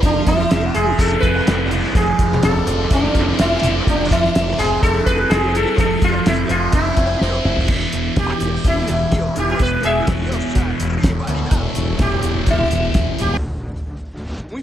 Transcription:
<<
  \new Staff \with { instrumentName = "Sitar" } { \time 4/4 \tempo 4 = 125 d'8 e'4 gis'8 a'8 b'4 r8 | gis'4 a'4 d'4 e'8. r16 | d'8 e'4 gis'8 a'8 b'8 gis'8 a'8 | a'8 f'8 e'8 f'8 e'4 r4 |
r4 g'4 e'4. g'16 g'16 | b'8 <gis' e''>8 r2. | r4 g'4 e'4. g'16 g'16 | }
  \new Staff \with { instrumentName = "Distorted electric guitar" } { \time 4/4 f4 c'8 c''8 e'8 c'8 c''8 e'8 | f4 c'8 c''8 e'8 c'8 c''8 e'8 | f4 c'8 c''8 e'8 c'8 c''8 e'8 | f4 c'8 c''8 e'8 c'8 c''8 e'8 |
<e, b, e>2.~ <e, b, e>8 <e, b, e>8 | <e, b, e>2.~ <e, b, e>8 <e, b, e>8 | <e, b, e>2.~ <e, b, e>8 <e, b, e>8 | }
  \new Staff \with { instrumentName = "Picked electric bass" } { \clef bass \time 4/4 f,,8 f,,8 f,,8 f,,8 f,,8 f,,8 f,,4 | f,,8 f,,8 f,,8 f,,8 f,,8 f,,8 f,,8 f,,8 | f,,8 f,,8 f,,8 f,,8 f,,8 f,,8 f,,4 | f,,8 f,,8 f,,8 f,,8 f,,8 f,,8 f,,8 f,,8 |
e,,8 e,,8 e,,8 e,,8 e,,8 e,,8 e,,8 e,,8 | e,,8 e,,8 e,,4 e,,8 e,,8 e,,8 d,8 | e,,8 e,,8 e,,8 e,,8 e,,8 e,,8 e,,8 e,,8 | }
  \new DrumStaff \with { instrumentName = "Drums" } \drummode { \time 4/4 <hh bd>8 <hh bd>16 sn16 <hh sn>8 hh8 <hh bd>8 <hh bd>8 <hh sn>8 hh8 | <hh bd>8 <hh bd>16 sn16 <hh sn>8 hh8 <hh bd>8 <hh bd>8 <hh sn>8 hh8 | <hh bd>8 <hh bd>16 sn16 <hh sn>8 hh8 <hh bd>8 <hh bd>8 <hh sn>8 hh8 | <hh bd>8 <hh bd>8 <hh sn>8 hh8 <hh bd>8 <hh bd>8 sn8 toml16 tomfh16 |
<cymc bd>8 hh8 <hh bd sn>8 hh8 <hh bd>8 hh8 <hh bd sn>8 hh8 | <hh bd>8 hh8 <hh bd sn>8 hh8 <hh bd>8 hh8 <hh bd sn>8 hh8 | <hh bd>8 hh8 <hh bd sn>8 hh8 <hh bd>8 hh8 <hh bd sn>8 hh8 | }
>>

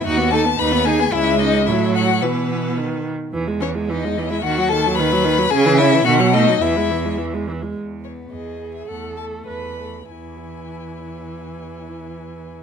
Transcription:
<<
  \new Staff \with { instrumentName = "Violin" } { \time 2/4 \key e \major \tempo 4 = 108 fis''8 a''8 b''8 gis''8 | e''8 dis''8 e''8 fis''8 | b'4. r8 | r8 cis''8 dis''8. e''16 |
fis''8 a''8 b''4 | gis''8 e''8 fis''8 dis''8 | e''4 r4 | r8 cis''8 dis''8. e''16 |
fis''8 a''8 b''4 | gis''2~ | gis''2 | }
  \new Staff \with { instrumentName = "Violin" } { \time 2/4 \key e \major fis'8 a'8 b'8 gis'8 | e'8 dis'8 e'8 fis'8 | b4. r8 | r8 cis'8 dis'8. e'16 |
fis'8 a'8 b'4 | gis'8 e'8 fis'8 dis'8 | e'4 r4 | r8 b4 b8 |
a8 a4 a8 | e'2~ | e'2 | }
  \new Staff \with { instrumentName = "Viola" } { \clef bass \time 2/4 \key e \major dis'16 b16 dis'16 b16 dis'16 b16 dis'16 b16 | gis4 fis4 | e4 dis8. r16 | e16 gis16 e16 gis16 e16 gis16 e16 gis16 |
dis16 fis16 dis16 fis16 dis16 fis16 dis16 fis16 | cis16 e16 cis16 e16 dis16 fis16 a16 fis16 | e16 gis16 e16 gis16 e16 gis16 e16 gis16 | r4 gis'4 |
a'4 b'8 r8 | e2~ | e2 | }
  \new Staff \with { instrumentName = "Cello" } { \clef bass \time 2/4 \key e \major dis,4 dis,4 | cis,4 a,4 | b,4. r8 | e,2 |
dis,2 | cis4 b,4 | e,4. r8 | e,4 e,4 |
e,4 e,4 | e,2~ | e,2 | }
>>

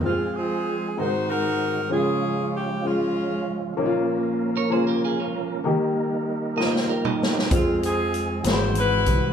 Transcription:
<<
  \new Staff \with { instrumentName = "Clean electric guitar" } { \time 6/8 \key aes \major \tempo 4. = 64 r2. | r2. | r4 r16 <bes' des''>16 <aes' c''>16 <g' bes'>16 <f' aes'>16 <des' f'>8. | r4. <c'' ees''>16 c''16 <g' bes'>16 <ees' g'>8. |
r2. | }
  \new Staff \with { instrumentName = "Saxophone section" } { \time 6/8 \key aes \major << { f'8 aes'4 c''8 bes'4 | aes'4 g'8 f'4 r8 | r2. | r2. |
f'8 aes'4 c''8 b'4 | } \\ { <aes c'>8 <c' f'>4 <ees' ges'>8 <ees' ges'>4 | <des' f'>4. <aes des'>4. | r2. | r2. |
<aes c'>8 <c' f'>4 <e' ges'>8 <e' ges'>4 | } >> }
  \new Staff \with { instrumentName = "Upright piano" } { \time 6/8 \key aes \major <c' f' aes'>4 r8 <aes c' ees' ges' bes' c''>4 r8 | <aes des' f'>4 r8 <aes des' f'>4 r8 | <bes des' ees' f'>4 r8 <bes des' f'>4 r8 | <bes ees' g'>4 r8 <bes ees' f'>4 r8 |
<c' f' aes'>4 r8 <aes c' e' ges' bes' b''>4 r8 | }
  \new Staff \with { instrumentName = "Upright piano" } { \clef bass \time 6/8 \key aes \major r4. aes,4. | des4. r4. | bes,4. r4. | ees4. r4. |
r4. aes,4. | }
  \new Staff \with { instrumentName = "Tonewheel organ" } { \time 6/8 \key aes \major <f aes c' g' aes'>4. <ees aes c' ges'>4. | <f aes des' f' g'>2. | <f bes des' bes'>2. | <g bes ees' bes'>2. |
<f aes c' g' aes'>4. <e aes c' ges'>4. | }
  \new Staff \with { instrumentName = "Fingered electric bass" } { \clef bass \time 6/8 \key aes \major r2. | r2. | r2. | r2. |
f,4. aes,,4 c,8 | }
  \new DrumStaff \with { instrumentName = "Drums" } \drummode { \time 6/8 r4. r4. | r4. r4. | r4. r4. | r4. sn16 sn8 toml16 sn16 sn16 |
<hh bd>8 hh8 hh8 <hh sn>8 hh8 <hh bd>8 | }
>>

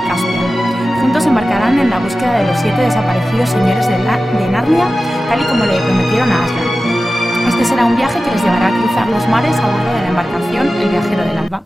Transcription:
<<
  \new Staff \with { instrumentName = "Violin section" } { \time 6/8 \key b \minor \tempo 4. = 53 cis'''8 b''8 ais''8 fis''8 e''8 fis''8 | g''8 fis''8 e''8 fis''4~ fis''16 r16 | \key bes \phrygian aes''4 f'''8 ees'''4 des'''8 | d'''4 bes''8 aes''8 bes''4 |
aes''4 fis''8 f''4 ees''8 | }
  \new Staff \with { instrumentName = "Violin section" } { \time 6/8 \key b \minor << { cis''4. ais'4. | d''2. | \key bes \phrygian ces''4. ces''4. | d''2. |
dis''4. des''4. | } \\ { e'4. fis'4. | b'2. | aes'4. aes'4. | bes'4. bes'4. |
fis'4. aes'4. | } >> }
  \new Staff \with { instrumentName = "Viola section" } { \time 6/8 \key b \minor << { cis'4. cis'4. | d'4. fis'4. | \key bes \phrygian ees'4. ces'4. | f'4. d'4. |
dis'4. f'4. | } \\ { fis2. | e4. d4. | ees2. | f4. f4. |
dis4. aes4. | } >> }
  \new Staff \with { instrumentName = "Cello section" } { \clef bass \time 6/8 \key b \minor ais,2. | b,2.~ | \key bes \phrygian b,2. | bes,2. |
b,4. f,4. | }
  \new Staff \with { instrumentName = "Double bass section" } { \clef bass \time 6/8 \key b \minor ais,,2. | b,,2.~ | \key bes \phrygian b,,2. | bes,,2. |
b,,4. f,,4. | }
>>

